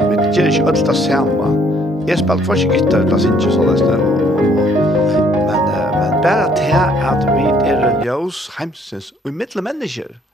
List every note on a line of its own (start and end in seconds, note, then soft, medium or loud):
0.00 0.70 G#2 medium
0.00 0.16 G#4 medium
0.00 0.16 D#5 medium
0.18 0.35 G#4 medium
0.18 0.35 F5 medium
0.36 1.43 D#3 soft
0.36 0.53 C4 medium
0.36 0.55 G#4 medium
0.54 0.71 C#4 medium
0.54 0.73 A#4 medium
0.71 2.13 G#2 soft
0.71 0.89 D#4 medium
0.71 0.91 C5 medium
0.91 1.07 C#4 medium
0.91 1.07 A#4 medium
1.10 1.26 C4 medium
1.10 1.28 G#4 medium
1.26 1.43 D#4 soft
1.26 1.45 C5 medium
1.45 2.15 D#3 soft
1.45 1.96 C4 soft
1.45 1.95 G#4 medium
2.17 2.88 F#2 medium
2.53 3.64 C#3 medium
2.53 2.72 C#4 medium
2.53 2.73 A#4 medium
2.69 2.90 D#4 medium
2.69 2.90 C5 medium
2.87 4.37 F#2 medium
2.87 3.07 F#4 medium
2.87 3.08 C#5 medium
3.08 3.27 G#3 medium
3.08 3.26 F4 medium
3.24 3.45 A#3 medium
3.24 3.45 F#4 medium
3.43 3.64 C4 medium
3.43 3.64 G#4 medium
3.62 4.39 C#3 medium
3.62 3.83 C#4 medium
3.62 3.83 A#4 medium
3.80 4.01 F4 medium
3.80 4.02 C#5 medium
3.99 4.20 D#4 medium
3.99 4.21 C5 medium
4.19 4.40 C#4 medium
4.19 4.40 A#4 medium
4.38 5.16 G#2 medium
4.38 4.58 C4 medium
4.38 4.59 G#4 medium
4.57 4.78 D#4 medium
4.57 4.78 C5 medium
4.75 4.96 F#4 medium
4.75 4.97 D#5 medium
4.79 5.93 D#3 soft
4.95 5.15 D#4 medium
4.95 5.16 C5 medium
5.14 6.68 G#2 soft
5.14 5.35 F#4 medium
5.14 5.35 D#5 medium
5.34 5.54 C5 medium
5.34 5.52 G#5 medium
5.54 5.74 C#5 medium
5.54 5.73 A#5 medium
5.73 5.94 C5 medium
5.73 5.94 G#5 medium
5.92 6.70 D#3 soft
5.92 6.14 C5 medium
5.92 6.14 F#5 medium
6.12 6.33 G#4 medium
6.12 6.33 F5 medium
6.32 6.53 A#4 medium
6.32 6.53 F#5 medium
6.52 6.72 F#4 medium
6.52 6.72 D#5 medium
6.71 8.04 C#2 medium
6.71 6.91 C#5 medium
6.71 6.91 A#5 medium
6.90 7.10 C5 medium
6.90 7.10 G#5 medium
7.08 8.04 G#2 soft
7.08 7.29 A#4 medium
7.08 7.29 F#5 medium
7.28 7.48 G#4 medium
7.28 7.48 F5 medium
7.45 8.04 C#3 soft
7.45 7.66 G#4 medium
7.45 7.64 D#5 medium
7.66 7.86 F#5 medium
7.70 7.87 A#4 medium
7.83 8.04 G#4 medium
7.83 8.04 F5 medium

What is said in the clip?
Vi ger ju allt det samma. Jag spelar kvar sig gitarr eller synge så där och och och men men bara det att vi är religiös hemsens och mittla människor.